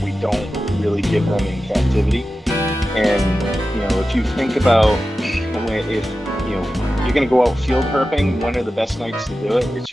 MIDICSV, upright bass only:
0, 0, Header, 1, 3, 480
1, 0, Start_track
1, 0, Key_signature, 1, "major"
1, 0, Tempo, 357143
1, 927, Time_signature, 4, 2, 24, 8
1, 13246, End_track
2, 0, Start_track
2, 0, Title_t, "Upright bass"
2, 0, Program_c, 0, 32
2, 0, Note_on_c, 0, 43, 71
2, 429, Note_off_c, 0, 43, 0
2, 434, Note_on_c, 0, 39, 91
2, 721, Note_off_c, 0, 39, 0
2, 913, Note_on_c, 0, 42, 79
2, 1380, Note_off_c, 0, 42, 0
2, 1388, Note_on_c, 0, 33, 114
2, 1856, Note_off_c, 0, 33, 0
2, 1864, Note_on_c, 0, 35, 87
2, 2338, Note_off_c, 0, 35, 0
2, 2354, Note_on_c, 0, 36, 106
2, 2822, Note_off_c, 0, 36, 0
2, 2832, Note_on_c, 0, 40, 79
2, 3300, Note_off_c, 0, 40, 0
2, 3311, Note_on_c, 0, 38, 97
2, 3779, Note_off_c, 0, 38, 0
2, 3790, Note_on_c, 0, 31, 80
2, 4258, Note_off_c, 0, 31, 0
2, 4281, Note_on_c, 0, 35, 100
2, 4743, Note_off_c, 0, 35, 0
2, 4748, Note_on_c, 0, 33, 83
2, 5215, Note_off_c, 0, 33, 0
2, 5234, Note_on_c, 0, 35, 104
2, 5698, Note_off_c, 0, 35, 0
2, 5707, Note_on_c, 0, 38, 74
2, 6170, Note_off_c, 0, 38, 0
2, 6178, Note_on_c, 0, 42, 94
2, 6650, Note_off_c, 0, 42, 0
2, 6661, Note_on_c, 0, 43, 66
2, 7131, Note_off_c, 0, 43, 0
2, 7166, Note_on_c, 0, 40, 87
2, 7618, Note_off_c, 0, 40, 0
2, 7626, Note_on_c, 0, 33, 71
2, 8095, Note_off_c, 0, 33, 0
2, 8105, Note_on_c, 0, 31, 78
2, 8575, Note_off_c, 0, 31, 0
2, 8585, Note_on_c, 0, 30, 75
2, 9056, Note_off_c, 0, 30, 0
2, 9069, Note_on_c, 0, 32, 103
2, 9532, Note_off_c, 0, 32, 0
2, 9540, Note_on_c, 0, 35, 67
2, 9830, Note_off_c, 0, 35, 0
2, 10025, Note_on_c, 0, 36, 90
2, 10498, Note_off_c, 0, 36, 0
2, 10507, Note_on_c, 0, 40, 73
2, 10795, Note_off_c, 0, 40, 0
2, 10988, Note_on_c, 0, 42, 105
2, 11159, Note_off_c, 0, 42, 0
2, 11159, Note_on_c, 0, 40, 49
2, 11308, Note_off_c, 0, 40, 0
2, 11316, Note_on_c, 0, 38, 66
2, 11469, Note_off_c, 0, 38, 0
2, 11474, Note_on_c, 0, 43, 67
2, 11946, Note_off_c, 0, 43, 0
2, 11955, Note_on_c, 0, 45, 85
2, 12428, Note_off_c, 0, 45, 0
2, 12445, Note_on_c, 0, 49, 77
2, 12914, Note_off_c, 0, 49, 0
2, 12927, Note_on_c, 0, 47, 96
2, 13246, Note_off_c, 0, 47, 0
2, 13246, End_track
3, 0, Start_track
3, 0, Title_t, "Muted upright bass strokes"
3, 731, Note_on_c, 9, 29, 43
3, 865, Note_off_c, 9, 29, 0
3, 9850, Note_on_c, 9, 29, 31
3, 9984, Note_off_c, 9, 29, 0
3, 10817, Note_on_c, 9, 29, 39
3, 10952, Note_off_c, 9, 29, 0
3, 13246, End_track
0, 0, End_of_file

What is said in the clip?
we don't really give them in captivity, and you know, if you think about when if you know you're going to go out field herping, when are the best nights to do it? It's